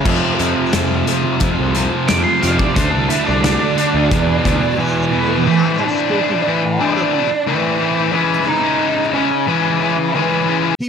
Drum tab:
CC |x---------------|----------------|----------------|----------------|
HH |--x-x-x-x-x-x-x-|x-x-x-x-x-x-----|----------------|----------------|
SD |----o-------o-o-|----o-----------|----------------|----------------|
BD |o-------o------o|o-------o-o-----|----------------|----------------|